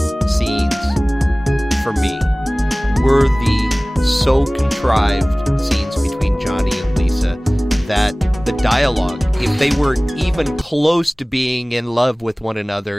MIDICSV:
0, 0, Header, 1, 7, 480
1, 0, Start_track
1, 0, Tempo, 500000
1, 203, Time_signature, 4, 2, 24, 8
1, 10189, End_track
2, 0, Start_track
2, 0, Title_t, "Analog synth lead"
2, 0, Program_c, 0, 81
2, 0, Note_on_c, 0, 75, 104
2, 446, Note_on_c, 0, 77, 107
2, 461, Note_off_c, 0, 75, 0
2, 858, Note_on_c, 0, 82, 76
2, 872, Note_off_c, 0, 77, 0
2, 925, Note_on_c, 0, 80, 108
2, 939, Note_off_c, 0, 82, 0
2, 1401, Note_off_c, 0, 80, 0
2, 1406, Note_on_c, 0, 80, 111
2, 1886, Note_on_c, 0, 78, 115
2, 1900, Note_off_c, 0, 80, 0
2, 2367, Note_on_c, 0, 80, 117
2, 2382, Note_off_c, 0, 78, 0
2, 2845, Note_on_c, 0, 83, 122
2, 2859, Note_off_c, 0, 80, 0
2, 3320, Note_off_c, 0, 83, 0
2, 3326, Note_on_c, 0, 83, 113
2, 3771, Note_off_c, 0, 83, 0
2, 3807, Note_on_c, 0, 71, 105
2, 4284, Note_on_c, 0, 73, 106
2, 4298, Note_off_c, 0, 71, 0
2, 4766, Note_on_c, 0, 77, 100
2, 4780, Note_off_c, 0, 73, 0
2, 5004, Note_on_c, 0, 75, 104
2, 5019, Note_off_c, 0, 77, 0
2, 5486, Note_on_c, 0, 73, 97
2, 5501, Note_off_c, 0, 75, 0
2, 5727, Note_on_c, 0, 71, 99
2, 5742, Note_off_c, 0, 73, 0
2, 7405, Note_off_c, 0, 71, 0
2, 10189, End_track
3, 0, Start_track
3, 0, Title_t, "Synth keys"
3, 0, Program_c, 1, 88
3, 0, Note_on_c, 1, 63, 79
3, 0, Note_on_c, 1, 66, 69
3, 0, Note_on_c, 1, 70, 86
3, 98, Note_off_c, 1, 63, 0
3, 98, Note_off_c, 1, 66, 0
3, 98, Note_off_c, 1, 70, 0
3, 443, Note_on_c, 1, 68, 80
3, 444, Note_on_c, 1, 61, 76
3, 444, Note_on_c, 1, 65, 65
3, 578, Note_off_c, 1, 61, 0
3, 578, Note_off_c, 1, 65, 0
3, 578, Note_off_c, 1, 68, 0
3, 923, Note_on_c, 1, 65, 71
3, 923, Note_on_c, 1, 68, 82
3, 924, Note_on_c, 1, 61, 78
3, 990, Note_off_c, 1, 65, 0
3, 990, Note_off_c, 1, 68, 0
3, 991, Note_off_c, 1, 61, 0
3, 1044, Note_on_c, 1, 61, 67
3, 1044, Note_on_c, 1, 65, 63
3, 1044, Note_on_c, 1, 68, 72
3, 1178, Note_off_c, 1, 61, 0
3, 1178, Note_off_c, 1, 65, 0
3, 1178, Note_off_c, 1, 68, 0
3, 1404, Note_on_c, 1, 61, 77
3, 1404, Note_on_c, 1, 65, 69
3, 1405, Note_on_c, 1, 68, 83
3, 1471, Note_off_c, 1, 61, 0
3, 1471, Note_off_c, 1, 65, 0
3, 1471, Note_off_c, 1, 68, 0
3, 1522, Note_on_c, 1, 61, 67
3, 1522, Note_on_c, 1, 65, 64
3, 1522, Note_on_c, 1, 68, 73
3, 1657, Note_off_c, 1, 61, 0
3, 1657, Note_off_c, 1, 65, 0
3, 1657, Note_off_c, 1, 68, 0
3, 1881, Note_on_c, 1, 61, 76
3, 1881, Note_on_c, 1, 68, 86
3, 1882, Note_on_c, 1, 65, 70
3, 2017, Note_off_c, 1, 61, 0
3, 2017, Note_off_c, 1, 65, 0
3, 2017, Note_off_c, 1, 68, 0
3, 2362, Note_on_c, 1, 59, 75
3, 2362, Note_on_c, 1, 63, 70
3, 2362, Note_on_c, 1, 68, 82
3, 2497, Note_off_c, 1, 59, 0
3, 2497, Note_off_c, 1, 63, 0
3, 2497, Note_off_c, 1, 68, 0
3, 2842, Note_on_c, 1, 59, 77
3, 2842, Note_on_c, 1, 63, 71
3, 2842, Note_on_c, 1, 68, 89
3, 2910, Note_off_c, 1, 59, 0
3, 2910, Note_off_c, 1, 63, 0
3, 2910, Note_off_c, 1, 68, 0
3, 2963, Note_on_c, 1, 59, 69
3, 2963, Note_on_c, 1, 63, 61
3, 2963, Note_on_c, 1, 66, 75
3, 3097, Note_off_c, 1, 59, 0
3, 3098, Note_off_c, 1, 63, 0
3, 3098, Note_off_c, 1, 66, 0
3, 3322, Note_on_c, 1, 59, 77
3, 3322, Note_on_c, 1, 63, 70
3, 3323, Note_on_c, 1, 68, 84
3, 3390, Note_off_c, 1, 59, 0
3, 3390, Note_off_c, 1, 63, 0
3, 3390, Note_off_c, 1, 68, 0
3, 3442, Note_on_c, 1, 59, 70
3, 3442, Note_on_c, 1, 63, 63
3, 3442, Note_on_c, 1, 68, 75
3, 3577, Note_off_c, 1, 59, 0
3, 3577, Note_off_c, 1, 63, 0
3, 3577, Note_off_c, 1, 68, 0
3, 3801, Note_on_c, 1, 59, 77
3, 3802, Note_on_c, 1, 63, 70
3, 3802, Note_on_c, 1, 68, 85
3, 3937, Note_off_c, 1, 59, 0
3, 3937, Note_off_c, 1, 63, 0
3, 3937, Note_off_c, 1, 68, 0
3, 4282, Note_on_c, 1, 61, 75
3, 4282, Note_on_c, 1, 65, 70
3, 4282, Note_on_c, 1, 68, 81
3, 4417, Note_off_c, 1, 61, 0
3, 4417, Note_off_c, 1, 65, 0
3, 4417, Note_off_c, 1, 68, 0
3, 4762, Note_on_c, 1, 61, 79
3, 4762, Note_on_c, 1, 65, 71
3, 4763, Note_on_c, 1, 68, 85
3, 4830, Note_off_c, 1, 61, 0
3, 4830, Note_off_c, 1, 65, 0
3, 4830, Note_off_c, 1, 68, 0
3, 4883, Note_on_c, 1, 61, 69
3, 4883, Note_on_c, 1, 65, 66
3, 4883, Note_on_c, 1, 68, 77
3, 5017, Note_off_c, 1, 61, 0
3, 5017, Note_off_c, 1, 65, 0
3, 5018, Note_off_c, 1, 68, 0
3, 5242, Note_on_c, 1, 65, 68
3, 5243, Note_on_c, 1, 61, 77
3, 5243, Note_on_c, 1, 68, 84
3, 5310, Note_off_c, 1, 61, 0
3, 5310, Note_off_c, 1, 65, 0
3, 5310, Note_off_c, 1, 68, 0
3, 5364, Note_on_c, 1, 61, 68
3, 5364, Note_on_c, 1, 65, 66
3, 5364, Note_on_c, 1, 71, 74
3, 5498, Note_off_c, 1, 61, 0
3, 5498, Note_off_c, 1, 65, 0
3, 5498, Note_off_c, 1, 71, 0
3, 5723, Note_on_c, 1, 65, 70
3, 5724, Note_on_c, 1, 61, 77
3, 5724, Note_on_c, 1, 68, 83
3, 5858, Note_off_c, 1, 61, 0
3, 5858, Note_off_c, 1, 65, 0
3, 5858, Note_off_c, 1, 68, 0
3, 6204, Note_on_c, 1, 59, 74
3, 6204, Note_on_c, 1, 63, 69
3, 6204, Note_on_c, 1, 68, 85
3, 6338, Note_off_c, 1, 59, 0
3, 6338, Note_off_c, 1, 63, 0
3, 6338, Note_off_c, 1, 68, 0
3, 6683, Note_on_c, 1, 63, 84
3, 6684, Note_on_c, 1, 59, 93
3, 6684, Note_on_c, 1, 68, 102
3, 6750, Note_off_c, 1, 63, 0
3, 6751, Note_off_c, 1, 59, 0
3, 6751, Note_off_c, 1, 68, 0
3, 6805, Note_on_c, 1, 63, 78
3, 6806, Note_on_c, 1, 59, 81
3, 6806, Note_on_c, 1, 68, 91
3, 6939, Note_off_c, 1, 59, 0
3, 6939, Note_off_c, 1, 63, 0
3, 6939, Note_off_c, 1, 68, 0
3, 7164, Note_on_c, 1, 59, 89
3, 7164, Note_on_c, 1, 63, 83
3, 7164, Note_on_c, 1, 68, 95
3, 7231, Note_off_c, 1, 59, 0
3, 7231, Note_off_c, 1, 63, 0
3, 7231, Note_off_c, 1, 68, 0
3, 7285, Note_on_c, 1, 59, 82
3, 7285, Note_on_c, 1, 63, 74
3, 7285, Note_on_c, 1, 68, 90
3, 7418, Note_off_c, 1, 68, 0
3, 7419, Note_off_c, 1, 59, 0
3, 7419, Note_off_c, 1, 63, 0
3, 7646, Note_on_c, 1, 59, 89
3, 7646, Note_on_c, 1, 63, 83
3, 7646, Note_on_c, 1, 68, 103
3, 7779, Note_off_c, 1, 59, 0
3, 7779, Note_off_c, 1, 63, 0
3, 7779, Note_off_c, 1, 68, 0
3, 8125, Note_on_c, 1, 59, 86
3, 8125, Note_on_c, 1, 63, 79
3, 8125, Note_on_c, 1, 68, 97
3, 8259, Note_off_c, 1, 59, 0
3, 8259, Note_off_c, 1, 63, 0
3, 8259, Note_off_c, 1, 68, 0
3, 8605, Note_on_c, 1, 59, 89
3, 8605, Note_on_c, 1, 63, 81
3, 8605, Note_on_c, 1, 68, 101
3, 8738, Note_off_c, 1, 59, 0
3, 8738, Note_off_c, 1, 63, 0
3, 8739, Note_off_c, 1, 68, 0
3, 9083, Note_on_c, 1, 63, 79
3, 9084, Note_on_c, 1, 59, 87
3, 9084, Note_on_c, 1, 68, 94
3, 9218, Note_off_c, 1, 59, 0
3, 9218, Note_off_c, 1, 63, 0
3, 9218, Note_off_c, 1, 68, 0
3, 9563, Note_on_c, 1, 59, 89
3, 9563, Note_on_c, 1, 63, 80
3, 9563, Note_on_c, 1, 68, 99
3, 9698, Note_off_c, 1, 59, 0
3, 9698, Note_off_c, 1, 63, 0
3, 9698, Note_off_c, 1, 68, 0
3, 10043, Note_on_c, 1, 59, 86
3, 10043, Note_on_c, 1, 63, 78
3, 10043, Note_on_c, 1, 68, 95
3, 10177, Note_off_c, 1, 63, 0
3, 10178, Note_off_c, 1, 59, 0
3, 10178, Note_off_c, 1, 68, 0
3, 10189, End_track
4, 0, Start_track
4, 0, Title_t, "Analog synth pad"
4, 0, Program_c, 2, 89
4, 0, Note_on_c, 2, 51, 78
4, 0, Note_on_c, 2, 54, 76
4, 0, Note_on_c, 2, 58, 74
4, 0, Note_on_c, 2, 66, 92
4, 184, Note_off_c, 2, 54, 0
4, 184, Note_off_c, 2, 58, 0
4, 184, Note_off_c, 2, 66, 0
4, 201, Note_on_c, 2, 56, 75
4, 201, Note_on_c, 2, 61, 73
4, 201, Note_on_c, 2, 65, 88
4, 2102, Note_off_c, 2, 61, 0
4, 2103, Note_off_c, 2, 65, 0
4, 2121, Note_on_c, 2, 68, 90
4, 2122, Note_on_c, 2, 59, 74
4, 4022, Note_off_c, 2, 68, 0
4, 4023, Note_off_c, 2, 59, 0
4, 4044, Note_on_c, 2, 61, 73
4, 4044, Note_on_c, 2, 65, 89
4, 5944, Note_off_c, 2, 61, 0
4, 5944, Note_off_c, 2, 65, 0
4, 5963, Note_on_c, 2, 59, 73
4, 5964, Note_on_c, 2, 66, 93
4, 7843, Note_off_c, 2, 56, 0
4, 7844, Note_off_c, 2, 51, 0
4, 7864, Note_off_c, 2, 59, 0
4, 7864, Note_off_c, 2, 66, 0
4, 7880, Note_on_c, 2, 59, 71
4, 7880, Note_on_c, 2, 66, 91
4, 7881, Note_on_c, 2, 51, 80
4, 7882, Note_on_c, 2, 56, 72
4, 10189, Note_off_c, 2, 51, 0
4, 10189, Note_off_c, 2, 56, 0
4, 10189, Note_off_c, 2, 59, 0
4, 10189, Note_off_c, 2, 66, 0
4, 10189, End_track
5, 0, Start_track
5, 0, Title_t, "Synth arpeggio sound"
5, 0, Program_c, 3, 84
5, 7882, Note_on_c, 3, 54, 91
5, 7992, Note_off_c, 3, 54, 0
5, 8004, Note_on_c, 3, 54, 71
5, 8117, Note_off_c, 3, 54, 0
5, 8123, Note_on_c, 3, 59, 84
5, 8237, Note_off_c, 3, 59, 0
5, 8241, Note_on_c, 3, 78, 80
5, 8356, Note_off_c, 3, 78, 0
5, 8482, Note_on_c, 3, 68, 78
5, 8596, Note_off_c, 3, 68, 0
5, 8602, Note_on_c, 3, 78, 82
5, 8716, Note_off_c, 3, 78, 0
5, 8722, Note_on_c, 3, 83, 83
5, 8836, Note_off_c, 3, 83, 0
5, 8841, Note_on_c, 3, 54, 86
5, 8949, Note_off_c, 3, 54, 0
5, 8961, Note_on_c, 3, 54, 71
5, 9075, Note_off_c, 3, 54, 0
5, 9081, Note_on_c, 3, 59, 79
5, 9195, Note_off_c, 3, 59, 0
5, 9202, Note_on_c, 3, 78, 79
5, 9316, Note_off_c, 3, 78, 0
5, 9321, Note_on_c, 3, 59, 83
5, 9436, Note_off_c, 3, 59, 0
5, 9441, Note_on_c, 3, 68, 83
5, 9555, Note_off_c, 3, 68, 0
5, 9682, Note_on_c, 3, 92, 85
5, 9796, Note_off_c, 3, 92, 0
5, 9801, Note_on_c, 3, 54, 88
5, 9911, Note_off_c, 3, 54, 0
5, 9923, Note_on_c, 3, 54, 70
5, 10036, Note_off_c, 3, 54, 0
5, 10042, Note_on_c, 3, 59, 81
5, 10156, Note_off_c, 3, 59, 0
5, 10189, End_track
6, 0, Start_track
6, 0, Title_t, "Analog synth bass"
6, 0, Program_c, 4, 38
6, 202, Note_on_c, 4, 37, 111
6, 304, Note_off_c, 4, 37, 0
6, 323, Note_on_c, 4, 37, 99
6, 425, Note_off_c, 4, 37, 0
6, 563, Note_on_c, 4, 37, 104
6, 665, Note_off_c, 4, 37, 0
6, 802, Note_on_c, 4, 37, 92
6, 904, Note_off_c, 4, 37, 0
6, 923, Note_on_c, 4, 37, 101
6, 1025, Note_off_c, 4, 37, 0
6, 1162, Note_on_c, 4, 37, 109
6, 1264, Note_off_c, 4, 37, 0
6, 1406, Note_on_c, 4, 49, 105
6, 1506, Note_off_c, 4, 49, 0
6, 1641, Note_on_c, 4, 37, 111
6, 1744, Note_off_c, 4, 37, 0
6, 1881, Note_on_c, 4, 37, 99
6, 1984, Note_off_c, 4, 37, 0
6, 2122, Note_on_c, 4, 32, 112
6, 2224, Note_off_c, 4, 32, 0
6, 2242, Note_on_c, 4, 32, 95
6, 2344, Note_off_c, 4, 32, 0
6, 2482, Note_on_c, 4, 32, 101
6, 2584, Note_off_c, 4, 32, 0
6, 2723, Note_on_c, 4, 32, 102
6, 2825, Note_off_c, 4, 32, 0
6, 2842, Note_on_c, 4, 32, 104
6, 2944, Note_off_c, 4, 32, 0
6, 3081, Note_on_c, 4, 32, 99
6, 3183, Note_off_c, 4, 32, 0
6, 3324, Note_on_c, 4, 44, 102
6, 3425, Note_off_c, 4, 44, 0
6, 3563, Note_on_c, 4, 32, 100
6, 3665, Note_off_c, 4, 32, 0
6, 3800, Note_on_c, 4, 32, 110
6, 3903, Note_off_c, 4, 32, 0
6, 4042, Note_on_c, 4, 37, 108
6, 4144, Note_off_c, 4, 37, 0
6, 4162, Note_on_c, 4, 37, 97
6, 4264, Note_off_c, 4, 37, 0
6, 4402, Note_on_c, 4, 37, 102
6, 4504, Note_off_c, 4, 37, 0
6, 4643, Note_on_c, 4, 37, 97
6, 4745, Note_off_c, 4, 37, 0
6, 4763, Note_on_c, 4, 37, 106
6, 4865, Note_off_c, 4, 37, 0
6, 5001, Note_on_c, 4, 37, 104
6, 5104, Note_off_c, 4, 37, 0
6, 5246, Note_on_c, 4, 49, 99
6, 5346, Note_off_c, 4, 49, 0
6, 5484, Note_on_c, 4, 37, 105
6, 5585, Note_off_c, 4, 37, 0
6, 5724, Note_on_c, 4, 37, 103
6, 5825, Note_off_c, 4, 37, 0
6, 5964, Note_on_c, 4, 32, 112
6, 6065, Note_off_c, 4, 32, 0
6, 6083, Note_on_c, 4, 32, 105
6, 6185, Note_off_c, 4, 32, 0
6, 6323, Note_on_c, 4, 32, 107
6, 6425, Note_off_c, 4, 32, 0
6, 6563, Note_on_c, 4, 32, 98
6, 6665, Note_off_c, 4, 32, 0
6, 6685, Note_on_c, 4, 32, 96
6, 6786, Note_off_c, 4, 32, 0
6, 6923, Note_on_c, 4, 32, 106
6, 7024, Note_off_c, 4, 32, 0
6, 7166, Note_on_c, 4, 44, 97
6, 7266, Note_off_c, 4, 44, 0
6, 7402, Note_on_c, 4, 32, 104
6, 7504, Note_off_c, 4, 32, 0
6, 7644, Note_on_c, 4, 32, 113
6, 7745, Note_off_c, 4, 32, 0
6, 7883, Note_on_c, 4, 32, 111
6, 7984, Note_off_c, 4, 32, 0
6, 8004, Note_on_c, 4, 32, 98
6, 8105, Note_off_c, 4, 32, 0
6, 8244, Note_on_c, 4, 32, 98
6, 8345, Note_off_c, 4, 32, 0
6, 8483, Note_on_c, 4, 32, 103
6, 8585, Note_off_c, 4, 32, 0
6, 8603, Note_on_c, 4, 32, 93
6, 8705, Note_off_c, 4, 32, 0
6, 8841, Note_on_c, 4, 32, 105
6, 8943, Note_off_c, 4, 32, 0
6, 9082, Note_on_c, 4, 44, 96
6, 9184, Note_off_c, 4, 44, 0
6, 9322, Note_on_c, 4, 32, 101
6, 9424, Note_off_c, 4, 32, 0
6, 9563, Note_on_c, 4, 32, 102
6, 9665, Note_off_c, 4, 32, 0
6, 9802, Note_on_c, 4, 32, 99
6, 9904, Note_off_c, 4, 32, 0
6, 9922, Note_on_c, 4, 32, 95
6, 10024, Note_off_c, 4, 32, 0
6, 10189, End_track
7, 0, Start_track
7, 0, Title_t, "Drums"
7, 83, Note_on_c, 9, 42, 62
7, 179, Note_off_c, 9, 42, 0
7, 203, Note_on_c, 9, 36, 109
7, 204, Note_on_c, 9, 42, 68
7, 299, Note_off_c, 9, 36, 0
7, 300, Note_off_c, 9, 42, 0
7, 445, Note_on_c, 9, 42, 75
7, 541, Note_off_c, 9, 42, 0
7, 565, Note_on_c, 9, 42, 54
7, 661, Note_off_c, 9, 42, 0
7, 682, Note_on_c, 9, 42, 74
7, 685, Note_on_c, 9, 38, 110
7, 778, Note_off_c, 9, 42, 0
7, 781, Note_off_c, 9, 38, 0
7, 924, Note_on_c, 9, 36, 108
7, 926, Note_on_c, 9, 42, 74
7, 1020, Note_off_c, 9, 36, 0
7, 1022, Note_off_c, 9, 42, 0
7, 1044, Note_on_c, 9, 42, 55
7, 1140, Note_off_c, 9, 42, 0
7, 1161, Note_on_c, 9, 42, 86
7, 1162, Note_on_c, 9, 36, 99
7, 1257, Note_off_c, 9, 42, 0
7, 1258, Note_off_c, 9, 36, 0
7, 1405, Note_on_c, 9, 42, 83
7, 1406, Note_on_c, 9, 36, 86
7, 1501, Note_off_c, 9, 42, 0
7, 1502, Note_off_c, 9, 36, 0
7, 1525, Note_on_c, 9, 42, 55
7, 1621, Note_off_c, 9, 42, 0
7, 1641, Note_on_c, 9, 42, 69
7, 1643, Note_on_c, 9, 38, 121
7, 1737, Note_off_c, 9, 42, 0
7, 1739, Note_off_c, 9, 38, 0
7, 1880, Note_on_c, 9, 46, 80
7, 1976, Note_off_c, 9, 46, 0
7, 2001, Note_on_c, 9, 42, 63
7, 2097, Note_off_c, 9, 42, 0
7, 2122, Note_on_c, 9, 36, 109
7, 2123, Note_on_c, 9, 42, 68
7, 2218, Note_off_c, 9, 36, 0
7, 2219, Note_off_c, 9, 42, 0
7, 2363, Note_on_c, 9, 42, 76
7, 2459, Note_off_c, 9, 42, 0
7, 2482, Note_on_c, 9, 42, 52
7, 2578, Note_off_c, 9, 42, 0
7, 2600, Note_on_c, 9, 42, 73
7, 2603, Note_on_c, 9, 38, 115
7, 2696, Note_off_c, 9, 42, 0
7, 2699, Note_off_c, 9, 38, 0
7, 2843, Note_on_c, 9, 36, 110
7, 2843, Note_on_c, 9, 42, 76
7, 2939, Note_off_c, 9, 36, 0
7, 2939, Note_off_c, 9, 42, 0
7, 2963, Note_on_c, 9, 42, 56
7, 3059, Note_off_c, 9, 42, 0
7, 3080, Note_on_c, 9, 42, 85
7, 3081, Note_on_c, 9, 36, 101
7, 3176, Note_off_c, 9, 42, 0
7, 3177, Note_off_c, 9, 36, 0
7, 3322, Note_on_c, 9, 42, 85
7, 3325, Note_on_c, 9, 36, 90
7, 3418, Note_off_c, 9, 42, 0
7, 3421, Note_off_c, 9, 36, 0
7, 3444, Note_on_c, 9, 42, 54
7, 3540, Note_off_c, 9, 42, 0
7, 3561, Note_on_c, 9, 42, 69
7, 3563, Note_on_c, 9, 38, 116
7, 3657, Note_off_c, 9, 42, 0
7, 3659, Note_off_c, 9, 38, 0
7, 3799, Note_on_c, 9, 46, 81
7, 3800, Note_on_c, 9, 36, 95
7, 3895, Note_off_c, 9, 46, 0
7, 3896, Note_off_c, 9, 36, 0
7, 3922, Note_on_c, 9, 42, 61
7, 4018, Note_off_c, 9, 42, 0
7, 4042, Note_on_c, 9, 36, 110
7, 4044, Note_on_c, 9, 42, 67
7, 4138, Note_off_c, 9, 36, 0
7, 4140, Note_off_c, 9, 42, 0
7, 4283, Note_on_c, 9, 42, 75
7, 4379, Note_off_c, 9, 42, 0
7, 4403, Note_on_c, 9, 42, 53
7, 4499, Note_off_c, 9, 42, 0
7, 4521, Note_on_c, 9, 42, 75
7, 4524, Note_on_c, 9, 38, 116
7, 4617, Note_off_c, 9, 42, 0
7, 4620, Note_off_c, 9, 38, 0
7, 4763, Note_on_c, 9, 36, 107
7, 4765, Note_on_c, 9, 42, 75
7, 4859, Note_off_c, 9, 36, 0
7, 4861, Note_off_c, 9, 42, 0
7, 4883, Note_on_c, 9, 42, 57
7, 4979, Note_off_c, 9, 42, 0
7, 5001, Note_on_c, 9, 36, 99
7, 5001, Note_on_c, 9, 42, 86
7, 5097, Note_off_c, 9, 36, 0
7, 5097, Note_off_c, 9, 42, 0
7, 5243, Note_on_c, 9, 42, 85
7, 5245, Note_on_c, 9, 36, 89
7, 5339, Note_off_c, 9, 42, 0
7, 5341, Note_off_c, 9, 36, 0
7, 5364, Note_on_c, 9, 42, 56
7, 5460, Note_off_c, 9, 42, 0
7, 5481, Note_on_c, 9, 42, 73
7, 5483, Note_on_c, 9, 38, 116
7, 5577, Note_off_c, 9, 42, 0
7, 5579, Note_off_c, 9, 38, 0
7, 5721, Note_on_c, 9, 46, 82
7, 5817, Note_off_c, 9, 46, 0
7, 5844, Note_on_c, 9, 42, 60
7, 5940, Note_off_c, 9, 42, 0
7, 5963, Note_on_c, 9, 36, 109
7, 5966, Note_on_c, 9, 42, 65
7, 6059, Note_off_c, 9, 36, 0
7, 6062, Note_off_c, 9, 42, 0
7, 6206, Note_on_c, 9, 42, 76
7, 6302, Note_off_c, 9, 42, 0
7, 6325, Note_on_c, 9, 42, 53
7, 6421, Note_off_c, 9, 42, 0
7, 6443, Note_on_c, 9, 42, 73
7, 6446, Note_on_c, 9, 38, 115
7, 6539, Note_off_c, 9, 42, 0
7, 6542, Note_off_c, 9, 38, 0
7, 6684, Note_on_c, 9, 36, 109
7, 6686, Note_on_c, 9, 42, 77
7, 6780, Note_off_c, 9, 36, 0
7, 6782, Note_off_c, 9, 42, 0
7, 6805, Note_on_c, 9, 42, 55
7, 6901, Note_off_c, 9, 42, 0
7, 6921, Note_on_c, 9, 42, 84
7, 7017, Note_off_c, 9, 42, 0
7, 7164, Note_on_c, 9, 42, 83
7, 7166, Note_on_c, 9, 36, 87
7, 7260, Note_off_c, 9, 42, 0
7, 7262, Note_off_c, 9, 36, 0
7, 7284, Note_on_c, 9, 42, 53
7, 7380, Note_off_c, 9, 42, 0
7, 7401, Note_on_c, 9, 42, 68
7, 7403, Note_on_c, 9, 38, 117
7, 7497, Note_off_c, 9, 42, 0
7, 7499, Note_off_c, 9, 38, 0
7, 7640, Note_on_c, 9, 46, 82
7, 7736, Note_off_c, 9, 46, 0
7, 7761, Note_on_c, 9, 42, 62
7, 7857, Note_off_c, 9, 42, 0
7, 7883, Note_on_c, 9, 36, 105
7, 7884, Note_on_c, 9, 42, 64
7, 7979, Note_off_c, 9, 36, 0
7, 7980, Note_off_c, 9, 42, 0
7, 8005, Note_on_c, 9, 42, 47
7, 8101, Note_off_c, 9, 42, 0
7, 8124, Note_on_c, 9, 42, 74
7, 8220, Note_off_c, 9, 42, 0
7, 8244, Note_on_c, 9, 42, 52
7, 8340, Note_off_c, 9, 42, 0
7, 8362, Note_on_c, 9, 42, 72
7, 8364, Note_on_c, 9, 38, 107
7, 8365, Note_on_c, 9, 36, 107
7, 8458, Note_off_c, 9, 42, 0
7, 8460, Note_off_c, 9, 38, 0
7, 8461, Note_off_c, 9, 36, 0
7, 8483, Note_on_c, 9, 42, 55
7, 8579, Note_off_c, 9, 42, 0
7, 8604, Note_on_c, 9, 42, 73
7, 8700, Note_off_c, 9, 42, 0
7, 8723, Note_on_c, 9, 42, 53
7, 8819, Note_off_c, 9, 42, 0
7, 8841, Note_on_c, 9, 36, 115
7, 8841, Note_on_c, 9, 42, 81
7, 8937, Note_off_c, 9, 36, 0
7, 8937, Note_off_c, 9, 42, 0
7, 8961, Note_on_c, 9, 42, 55
7, 9057, Note_off_c, 9, 42, 0
7, 9082, Note_on_c, 9, 42, 82
7, 9178, Note_off_c, 9, 42, 0
7, 9203, Note_on_c, 9, 42, 54
7, 9299, Note_off_c, 9, 42, 0
7, 9319, Note_on_c, 9, 42, 69
7, 9321, Note_on_c, 9, 38, 117
7, 9322, Note_on_c, 9, 36, 103
7, 9415, Note_off_c, 9, 42, 0
7, 9417, Note_off_c, 9, 38, 0
7, 9418, Note_off_c, 9, 36, 0
7, 9444, Note_on_c, 9, 42, 51
7, 9540, Note_off_c, 9, 42, 0
7, 9559, Note_on_c, 9, 42, 78
7, 9655, Note_off_c, 9, 42, 0
7, 9682, Note_on_c, 9, 42, 59
7, 9778, Note_off_c, 9, 42, 0
7, 9802, Note_on_c, 9, 36, 104
7, 9803, Note_on_c, 9, 42, 65
7, 9898, Note_off_c, 9, 36, 0
7, 9899, Note_off_c, 9, 42, 0
7, 9924, Note_on_c, 9, 42, 49
7, 10020, Note_off_c, 9, 42, 0
7, 10043, Note_on_c, 9, 42, 74
7, 10139, Note_off_c, 9, 42, 0
7, 10189, End_track
0, 0, End_of_file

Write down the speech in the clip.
scenes for me were the so contrived scenes between Johnny and Lisa that the dialogue, if they were even close to being in love with one another